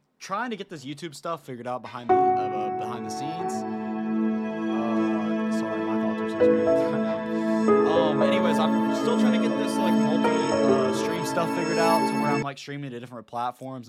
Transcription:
1.65 12.43 A3 medium
1.65 6.83 A3 medium
1.65 12.43 E4 medium
1.65 12.43 A4 medium
1.97 6.83 B4 medium
2.04 6.84 E4 medium
2.09 4.91 F#4 medium
2.52 8.87 E5 medium
6.40 7.21 B4 medium
6.67 7.45 E5 soft
6.83 12.00 C#4 medium
7.38 12.00 D#5 medium
7.68 10.47 G#4 medium
7.95 10.72 C5 soft
8.21 10.50 C#5 soft
10.24 12.40 A#4 medium
10.52 12.43 C#5 soft
10.68 12.40 G4 medium
12.00 12.43 F3 medium

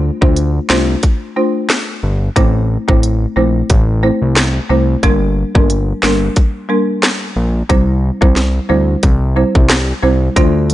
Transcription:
0.00 0.11 D2 loud
0.21 0.60 D2 loud
0.21 0.66 A3 medium
0.21 0.66 D4 medium
0.21 0.66 F4 medium
0.21 0.66 C5 medium
0.21 kick medium
0.36 closed hi-hat medium
0.70 0.96 C2 medium
0.70 1.01 A3 medium
0.70 1.01 D4 medium
0.70 1.01 F4 medium
0.70 1.01 C5 medium
0.70 snare loud
0.70 clap medium
1.03 kick medium
1.03 closed hi-hat medium
1.36 1.59 A3 medium
1.36 1.59 D4 medium
1.36 1.59 F4 medium
1.36 1.59 C5 medium
1.70 cross-stick medium
1.70 snare loud
1.70 clap medium
1.70 closed hi-hat medium
2.03 2.29 G1 medium
2.36 2.78 A1 loud
2.36 2.58 A3 medium
2.36 2.59 C4 medium
2.36 2.59 E4 medium
2.36 2.59 C5 loud
2.36 kick loud
2.36 closed hi-hat medium
2.88 3.26 A1 medium
2.88 3.33 A3 medium
2.88 3.33 C4 medium
2.88 3.33 E4 medium
2.88 3.33 C5 medium
2.88 kick medium
3.03 closed hi-hat medium
3.36 3.63 A#1 loud
3.36 3.67 A3 medium
3.36 3.67 C4 medium
3.36 3.68 E4 medium
3.36 3.68 C5 medium
3.70 4.11 A1 loud
3.70 kick medium
3.70 closed hi-hat medium
4.03 4.25 A3 medium
4.03 4.25 C4 medium
4.03 4.25 E4 medium
4.03 4.26 C5 medium
4.22 4.60 C2 medium
4.36 cross-stick medium
4.36 snare loud
4.36 clap medium
4.36 closed hi-hat medium
4.70 4.96 C2 loud
4.70 4.92 A3 medium
4.70 4.92 C4 medium
4.70 4.92 E4 medium
4.70 4.92 C5 medium
5.03 5.44 G1 loud
5.03 5.25 G3 medium
5.03 5.25 A#3 medium
5.03 5.26 D4 medium
5.03 5.26 A#4 loud
5.03 kick loud
5.03 closed hi-hat medium
5.55 5.93 G1 loud
5.55 5.99 G3 medium
5.55 6.00 A#3 medium
5.55 6.00 D4 medium
5.55 6.00 A#4 medium
5.55 kick loud
5.70 closed hi-hat medium
6.03 6.30 G1 medium
6.03 6.34 G3 medium
6.03 6.34 A#3 medium
6.03 6.34 D4 medium
6.03 6.34 A#4 medium
6.03 snare loud
6.03 clap medium
6.36 kick medium
6.36 closed hi-hat medium
6.69 6.92 G3 medium
6.69 6.92 A#3 medium
6.69 6.92 D4 medium
6.69 6.92 A#4 medium
7.03 cross-stick medium
7.03 snare loud
7.03 clap medium
7.03 closed hi-hat medium
7.36 7.63 A#1 loud
7.69 8.11 C2 loud
7.69 7.92 G3 loud
7.69 7.92 C4 medium
7.69 7.92 E4 medium
7.69 7.92 C5 loud
7.69 kick loud
7.69 closed hi-hat medium
8.21 8.60 C2 loud
8.21 8.66 G3 medium
8.21 8.66 C4 medium
8.21 8.66 E4 medium
8.21 8.66 C5 medium
8.21 kick medium
8.36 snare medium
8.36 closed hi-hat medium
8.69 8.96 D2 medium
8.69 9.00 G3 medium
8.69 9.01 C4 medium
8.69 9.01 E4 medium
8.69 9.01 C5 medium
9.03 9.44 C2 loud
9.03 kick medium
9.03 closed hi-hat medium
9.36 9.58 G3 medium
9.36 9.59 C4 medium
9.36 9.59 E4 medium
9.36 9.59 C5 medium
9.55 9.93 C2 medium
9.55 kick medium
9.70 cross-stick medium
9.70 snare loud
9.70 clap medium
9.70 closed hi-hat medium
10.03 10.29 C2 medium
10.03 10.25 G3 medium
10.03 10.25 C4 medium
10.03 10.25 E4 medium
10.03 10.25 C5 medium
10.36 10.74 D2 loud
10.36 10.59 A3 loud
10.36 10.59 D4 medium
10.36 10.59 F4 medium
10.36 10.59 C5 loud
10.36 kick loud
10.36 closed hi-hat medium
10.70 closed hi-hat medium

